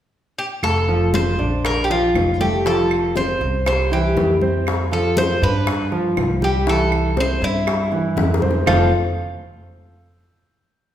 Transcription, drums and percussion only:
0.63 high bongo medium
0.63 high conga soft
0.63 claves medium
0.89 high bongo soft
0.89 high conga soft
1.14 high bongo medium
1.14 high conga medium
1.39 high bongo soft
1.65 high bongo medium
1.65 high conga soft
1.65 claves medium
1.90 high bongo soft
1.90 high conga soft
2.15 high bongo soft
2.15 low bongo medium
2.15 high conga soft
2.15 claves medium
2.41 high conga medium
2.66 high bongo medium
2.66 high conga soft
2.91 high bongo soft
2.91 high conga soft
2.91 claves medium
3.16 high bongo medium
3.16 high conga medium
3.41 high bongo soft
3.66 high bongo medium
3.66 high conga soft
3.66 claves medium
3.91 high bongo soft
3.91 high conga soft
4.17 high bongo soft
4.17 low bongo medium
4.17 high conga medium
4.41 high conga medium
4.67 high bongo medium
4.67 high conga soft
4.67 claves medium
4.91 high bongo soft
4.91 high conga soft
5.17 high bongo medium
5.17 high conga medium
5.43 high bongo soft
5.67 high bongo medium
5.67 high conga soft
5.67 claves medium
5.92 high bongo soft
5.92 high conga soft
6.17 high bongo soft
6.17 low bongo medium
6.17 high conga soft
6.17 claves medium
6.42 high conga medium
6.67 high bongo medium
6.92 high bongo soft
6.92 high conga soft
6.92 claves medium
7.17 high bongo medium
7.17 high conga medium
7.43 high bongo soft
7.67 high bongo medium
7.67 high conga soft
7.67 claves medium
7.92 high bongo soft
7.92 high conga soft
8.17 high bongo loud
8.17 high conga medium
8.34 high bongo medium
8.42 high conga medium
8.51 low bongo medium
8.67 low bongo loud
8.67 low conga medium
8.67 claves medium

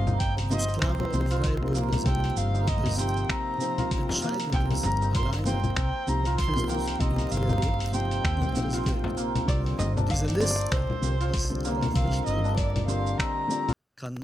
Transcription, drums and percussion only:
0.07 low conga medium
0.07 cabasa soft
0.20 kick loud
0.20 open hi-hat medium
0.20 cabasa soft
0.38 open hi-hat soft
0.38 cabasa soft
0.51 cabasa medium
0.69 cabasa soft
0.82 finger snap medium
0.82 kick loud
0.82 open hi-hat medium
0.82 cabasa soft
1.00 low conga medium
1.13 cabasa medium
1.31 open hi-hat soft
1.31 cabasa soft
1.44 kick loud
1.44 open hi-hat medium
1.44 cabasa soft
1.75 cabasa medium
1.93 open hi-hat soft
1.93 low conga medium
1.93 cabasa soft
2.06 kick loud
2.06 open hi-hat medium
2.06 cabasa soft
2.24 open hi-hat soft
2.37 cabasa medium
2.55 cabasa soft
2.68 kick loud
2.68 open hi-hat medium
2.68 cabasa soft
2.86 open hi-hat soft
2.86 low conga medium
2.86 cabasa soft
2.99 cabasa medium
3.17 cabasa soft
3.30 finger snap medium
3.30 kick loud
3.30 open hi-hat medium
3.30 cabasa soft
3.60 cabasa medium
3.78 open hi-hat soft
3.78 low conga medium
3.78 cabasa soft
3.91 kick loud
3.91 open hi-hat medium
3.91 cabasa soft
4.09 frame drum loud
4.22 cabasa medium
4.40 open hi-hat soft
4.40 cabasa soft
4.53 kick loud
4.53 open hi-hat medium
4.53 cabasa soft
4.71 open hi-hat soft
4.71 low conga medium
4.83 frame drum medium
4.83 cabasa medium
5.02 cabasa soft
5.15 kick loud
5.15 open hi-hat medium
5.15 cabasa soft
5.33 open hi-hat soft
5.33 cabasa soft
5.46 cabasa medium
5.64 low conga medium
5.64 cabasa soft
5.76 finger snap medium
5.76 kick loud
5.76 open hi-hat medium
5.76 cabasa soft
6.07 cabasa medium
6.25 open hi-hat soft
6.25 cabasa soft
6.38 kick loud
6.38 open hi-hat medium
6.38 cabasa soft
6.56 low conga medium
6.69 cabasa medium
6.88 open hi-hat soft
6.88 cabasa soft
7.01 kick loud
7.01 open hi-hat medium
7.01 cabasa soft
7.18 open hi-hat soft
7.18 cabasa soft
7.31 cabasa medium
7.49 low conga medium
7.49 cabasa soft
7.62 kick loud
7.62 open hi-hat medium
7.62 cabasa soft
7.80 open hi-hat soft
7.80 cabasa soft
7.93 cabasa medium
8.11 open hi-hat soft
8.11 cabasa soft
8.24 finger snap medium
8.24 kick loud
8.24 open hi-hat medium
8.24 cabasa soft
8.42 low conga medium
8.42 cabasa soft
8.55 cabasa medium
8.73 open hi-hat soft
8.73 cabasa soft
8.86 kick loud
8.86 open hi-hat medium
8.86 cabasa medium
9.04 frame drum loud
9.17 cabasa medium
9.36 open hi-hat soft
9.36 low conga medium
9.36 cabasa soft
9.48 kick loud
9.48 open hi-hat medium
9.48 cabasa soft
9.66 open hi-hat soft
9.79 frame drum medium
9.79 cabasa medium
9.97 low conga medium
9.97 cabasa soft
10.10 kick loud
10.10 open hi-hat medium
10.10 cabasa soft
10.28 open hi-hat soft
10.28 cabasa soft
10.41 cabasa medium
10.59 cabasa soft
10.72 finger snap medium
10.72 kick loud
10.72 open hi-hat medium
10.72 cabasa soft
10.90 low conga medium
11.03 cabasa medium
11.21 open hi-hat soft
11.21 cabasa soft
11.34 kick loud
11.34 open hi-hat medium
11.34 cabasa soft
11.65 cabasa medium
11.83 open hi-hat soft
11.83 low conga medium
11.83 cabasa soft
11.96 kick loud
11.96 open hi-hat medium
11.96 cabasa soft
12.13 open hi-hat soft
12.27 cabasa medium
12.45 cabasa soft
12.57 kick loud
12.57 open hi-hat medium
12.57 cabasa soft
12.76 open hi-hat soft
12.76 low conga medium
12.76 cabasa soft
12.89 cabasa medium
13.06 cabasa soft
13.19 finger snap medium
13.19 kick loud
13.19 open hi-hat medium
13.19 cabasa soft
13.50 cabasa medium
13.69 open hi-hat soft
13.69 low conga medium
13.69 cabasa soft

